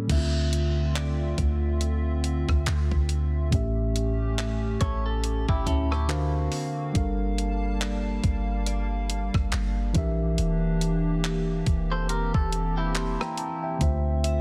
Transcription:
Already playing: A2 G3 A#3 C#4 A4
0.07 D2 D3 A3 C4 E4 F4 E5, kick, closed hi-hat, crash
0.12 E5
0.17 F4
0.53 closed hi-hat
0.95 D5, clap, closed hi-hat
1.38 D2, kick, closed hi-hat
1.81 closed hi-hat
2.24 closed hi-hat
2.49 D2, kick, cross-stick
2.66 D2, clap, closed hi-hat
2.92 D2, kick
3.09 closed hi-hat
3.50 A1 A2 A3 C#4 G4, kick, closed hi-hat
3.55 E5
3.96 closed hi-hat
4.38 E5, clap, closed hi-hat
4.81 A1 A4 C#5, kick, closed hi-hat
5.06 A4
5.24 closed hi-hat
5.49 G1 E4 G4 E5 G5, kick
5.67 D2 C#4 E4 A5, kick, closed hi-hat
5.91 E4 G4 A5 C#6, cross-stick
6.08 D3 A#3 C4 D4 F#4 A#4 C5 F5, clap, closed hi-hat
6.52 open hi-hat
6.93 G1 G3 A#3 D4 A4 A#4 A5, kick, closed hi-hat
6.97 F5
7.38 closed hi-hat
7.81 D5, clap, closed hi-hat
8.24 G1, kick, closed hi-hat
8.66 D5, closed hi-hat
9.10 closed hi-hat
9.34 G1, kick, cross-stick
9.52 G1, clap, closed hi-hat
9.93 A#1 E3 A#3 D4 G4 A#4, kick, closed hi-hat
9.98 E5
10.38 E1, closed hi-hat
10.81 closed hi-hat
11.24 clap, closed hi-hat
11.66 E1 C4, kick, closed hi-hat
11.92 A4 C5
12.09 G4 A#4, closed hi-hat
12.34 E1 A4, kick
12.52 closed hi-hat
12.77 E4 G4
12.95 A5 C6, clap, closed hi-hat
13.20 G5 A#5, cross-stick
13.37 A5, closed hi-hat
13.63 E5 G5
13.79 D2 D3 A3 C4 F4 C5 E5, kick, closed hi-hat
13.83 E5
14.24 E5, closed hi-hat

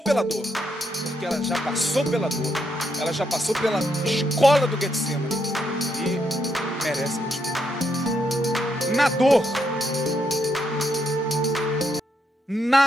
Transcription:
0.05 D3 G3 A#3 G4 A4, tambourine
0.31 tambourine
0.44 tambourine
0.56 clap
0.81 tambourine
0.94 tambourine
1.06 tambourine
1.30 G3 A#3 A4, tambourine
1.44 tambourine
1.56 clap, tambourine
1.81 tambourine
1.94 tambourine
2.06 D3 F3 A3 D4 F4 A4, tambourine
2.31 tambourine
2.44 tambourine
2.56 clap, tambourine
2.81 clap, tambourine
2.94 tambourine
3.06 tambourine
3.31 tambourine
3.44 tambourine
3.56 clap, tambourine
3.81 F3 D4 C5, tambourine
3.94 tambourine
4.05 G3 A#3 G4 A4 A5, tambourine
4.31 tambourine
4.44 tambourine
4.56 clap, tambourine
4.81 tambourine
4.94 tambourine
5.06 tambourine
5.31 G3 A#3 A4, tambourine
5.44 tambourine
5.56 clap, tambourine
5.81 tambourine
5.94 tambourine
6.05 C3 F3 A3 C4 F4 A4, tambourine
6.31 tambourine
6.44 tambourine
6.56 clap, tambourine
6.81 clap, tambourine
6.94 tambourine
7.06 tambourine
7.31 tambourine
7.44 tambourine
7.56 clap, tambourine
7.81 F3 C4 D5, tambourine
7.94 tambourine
8.06 D3 G3 A#3 G4 A#4 A5, tambourine
8.31 tambourine
8.44 tambourine
8.56 clap, tambourine
8.80 C5, tambourine
8.94 tambourine
9.06 tambourine
9.31 G3 A#3 A4, tambourine
9.44 tambourine
9.56 C5, clap, tambourine
9.81 tambourine
9.94 tambourine
10.06 F3 A3 D4 F4 A4, tambourine
10.31 A4, tambourine
10.44 tambourine
10.56 clap, tambourine
10.81 clap, tambourine
10.94 tambourine
11.06 tambourine
11.31 tambourine
11.44 tambourine
11.56 clap, tambourine
11.81 F3 D4 C5, tambourine
11.94 tambourine

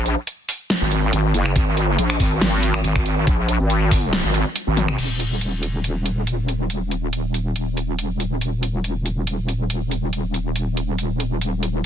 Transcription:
Already playing: A#1
0.06 closed hi-hat
0.27 closed hi-hat
0.49 open hi-hat
0.70 snare, closed hi-hat
0.81 G#1
0.91 closed hi-hat
1.13 G#1, closed hi-hat
1.34 F#1, closed hi-hat
1.46 finger snap
1.56 G#1, kick, closed hi-hat
1.77 closed hi-hat
1.99 A#1, closed hi-hat
2.10 finger snap
2.20 G#1, kick, open hi-hat
2.41 G#1, snare, closed hi-hat
2.63 closed hi-hat
2.74 finger snap
2.84 G#1, closed hi-hat
2.96 finger snap, kick
3.06 closed hi-hat
3.27 A#1, kick, closed hi-hat
3.49 closed hi-hat
3.60 G#1
3.70 closed hi-hat
3.91 kick, open hi-hat
4.13 snare, closed hi-hat
4.24 G#1
4.34 closed hi-hat
4.56 closed hi-hat
4.67 G#1
4.77 closed hi-hat, high tom
4.88 finger snap, mid tom
4.98 D#1, closed hi-hat, crash
5.20 closed hi-hat
5.41 closed hi-hat
5.63 closed hi-hat
5.84 closed hi-hat
6.06 closed hi-hat
6.27 closed hi-hat
6.49 closed hi-hat
6.70 closed hi-hat
6.91 closed hi-hat
7.13 closed hi-hat
7.34 closed hi-hat
7.56 closed hi-hat
7.77 closed hi-hat
7.99 closed hi-hat
8.20 closed hi-hat
8.41 closed hi-hat
8.63 closed hi-hat
8.84 closed hi-hat
9.06 closed hi-hat
9.27 closed hi-hat
9.49 closed hi-hat
9.70 closed hi-hat
9.91 closed hi-hat
10.13 closed hi-hat
10.34 closed hi-hat
10.56 closed hi-hat
10.77 closed hi-hat
10.99 closed hi-hat
11.20 closed hi-hat
11.41 closed hi-hat
11.63 closed hi-hat

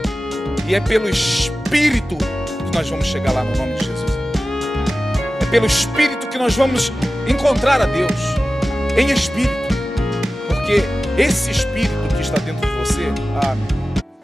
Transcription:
Already playing: G#3
0.04 C#2 F3 C#4 F4 G#4, kick, snare, closed hi-hat
0.30 C#4 F4 A#4, closed hi-hat
0.45 C#2
0.57 G#1 F4, finger snap, snare, closed hi-hat
0.86 C#3 A#4, kick, closed hi-hat
1.11 A#1 A#3 C#4 F4 A4, kick, snare, closed hi-hat
1.20 A#4
1.39 A#1, kick, closed hi-hat
1.65 A#1, finger snap, snare, closed hi-hat
1.93 F1, kick, closed hi-hat
2.18 F#1 F#3 C#4 F#4 A#4 C#5, kick, snare, closed hi-hat
2.47 C#4 F#4 C#5, closed hi-hat
2.60 F#1
2.73 C#2 C#5, finger snap, snare, closed hi-hat
3.01 F#2, kick, closed hi-hat
3.26 G#1 D#3 G#3 C4 D#4 G#4 C5, kick, snare, closed hi-hat
3.54 D#2, kick, closed hi-hat
3.80 A#1 A#4, finger snap, snare, closed hi-hat
4.07 C2, kick, closed hi-hat
4.33 C#2 F3 C#4 F4 G#4, kick, snare, closed hi-hat
4.60 C#4 F4 A#4, closed hi-hat
4.74 C#2
4.86 G#1, finger snap, snare, closed hi-hat
4.91 D#5
5.14 C#3 F4 G#4 C#5, kick, closed hi-hat
5.41 A#1 A#3 C#4 F4 A#4 C#5, kick, snare, closed hi-hat
5.68 A#1 F4 A#4 C#5, kick, closed hi-hat
5.82 snare
5.94 F4 A#4 C#5
6.47 F#1 F#3 A#3 C#4 F#4 A#4, kick, snare, crash
6.75 C#2 A#4, ride
7.02 A#1 A#4, finger snap, snare, ride
7.29 F#1 C#5, kick, ride
7.49 D5
7.54 G#1 D#3 G#3 C4 D#4 D#5, kick, snare, ride
7.58 G#4
7.81 C2 G#3 C4 D#4 G#4, kick, ride
8.09 A#1, finger snap, snare, ride
8.36 C2 C#5, kick, ride
8.61 C#2 F3 G#3 C#4 F4 F#4, kick, snare, ride
8.70 G#4
8.89 ride
9.16 D#2, finger snap, snare, ride
9.44 C#2 C#5, kick, ride
9.69 A#1 A#3 C#4 F4 A#4, kick, snare, ride
9.84 muted upright bass stroke
9.91 A#4
9.96 A#1 A#3 C#4 F4 G#4 A#4, kick, ride
10.11 snare
10.23 A#4, finger snap, snare, ride
10.50 C2 D#5, kick, ride
10.64 F1
10.76 F#1 F#3 A#3 C#4 F#4 A#4 C#5, kick, snare, ride
11.03 C#2 C5, ride
11.29 A#1 C#5, finger snap, snare, ride
11.56 F#1 C5, kick, ride
11.82 G#1 D#3 G#3 C4 D#4 G#4, kick, snare, ride
12.10 C2 G#3 C4 D#4 F4, kick, ride
12.24 snare
12.36 A#1, finger snap, snare, ride
12.63 C2 G#4, kick, ride
12.89 C#2 F3 G#3 C#4 F4 G#4, kick, snare, ride
13.16 G#1, ride
13.42 G#1, finger snap, snare, ride
13.69 F1, kick, ride
13.96 A#1 A#3 C#4 F4 A#4, kick, snare, ride

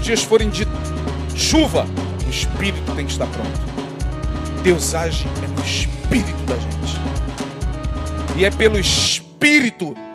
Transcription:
Already playing: D#3 C#4 F#4
0.06 snare, shaker
0.17 snare, ride, shaker
0.29 ride, shaker
0.39 F#3, kick, ride, shaker
0.51 D#3, ride, shaker
0.62 D#2 D#3, kick, ride, shaker
0.73 snare, shaker
0.85 ride, shaker
0.96 snare, shaker
1.07 C#3, snare, ride, shaker
1.18 snare, shaker
1.29 ride, shaker
1.41 D#2, shaker
1.52 D#3, kick, ride, shaker
1.64 C#3, snare, shaker
1.75 F#2 D#3, snare, ride, shaker
1.86 shaker
1.97 snare, ride, shaker
2.08 shaker
2.19 kick, open hi-hat, shaker
2.31 ride, shaker
2.42 D#2 F#3, kick, ride, shaker
2.54 G#3, snare, shaker
2.65 D#3, ride, shaker
2.76 shaker
2.87 D#4, snare, ride, shaker
2.99 shaker
3.10 ride, shaker
3.21 D#2, snare, shaker
3.32 F#3, ride, shaker
3.43 C#3, snare, shaker
3.55 D#3, kick, ride, shaker
3.66 snare, shaker
3.77 snare, ride, shaker
3.89 ride, shaker
4.00 F#3, kick, ride, shaker
4.12 D#3, ride, shaker
4.23 D#2 D#3 G#4, kick, ride, shaker
4.34 snare, shaker
4.45 ride, shaker
4.57 snare, shaker
4.68 C#3, snare, clap, ride, shaker
4.79 snare, shaker
4.90 ride, shaker
5.02 D#2, shaker
5.13 D#3, kick, ride, shaker
5.25 C#3, snare, shaker
5.36 F#2 D#3, snare, ride, shaker
5.47 shaker
5.58 snare, clap, ride, shaker
5.70 shaker
5.81 kick, open hi-hat, shaker
5.92 ride, shaker
6.04 D#2 F#3, kick, ride, shaker
6.15 G#3, snare, shaker
6.26 D#3, ride, shaker
6.37 shaker
6.48 D#4, snare, clap, ride, shaker
6.60 shaker
6.71 ride, shaker
6.82 D#2, snare, shaker
6.94 F#3, ride, shaker
7.05 C#3, snare, shaker
7.16 D#3, kick, ride, shaker
7.27 snare, shaker
7.39 snare, clap, ride, shaker
7.50 ride, shaker
7.61 F#3, kick, ride, shaker
7.73 D#3, ride, shaker
7.84 D#2 D#3, kick, ride, shaker
7.95 snare, shaker
8.06 ride, shaker
8.18 snare, shaker
8.29 C#3, snare, clap, ride, shaker
8.40 snare, shaker
8.52 ride, shaker
8.63 D#2, shaker
8.74 D#3, kick, ride, shaker
8.86 C#3, snare, shaker
8.96 F#2 D#3, snare, ride, shaker

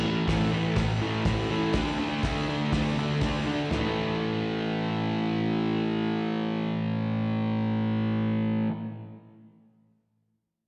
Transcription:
0.05 A2 E3 A3
0.27 A2 E3 A3, kick, snare, open hi-hat
0.52 A2 E3 A3
0.76 A2 E3 A3, kick, snare, open hi-hat
1.02 A2 E3 A3
1.25 A2 E3 A3, kick, snare, open hi-hat
1.49 A2 E3 A3
1.73 D3 A3 D4, kick, snare, open hi-hat
1.98 D3 A3 D4
2.23 D3 A3 D4, kick, snare, open hi-hat
2.48 D3 A3 D4
2.72 D3 A3 D4, kick, snare, open hi-hat
2.98 D3 A3 D4
3.21 D3 A3 D4, kick, snare, open hi-hat
3.46 D3 A3 D4
3.70 A2 E3 A3, snare, floor tom

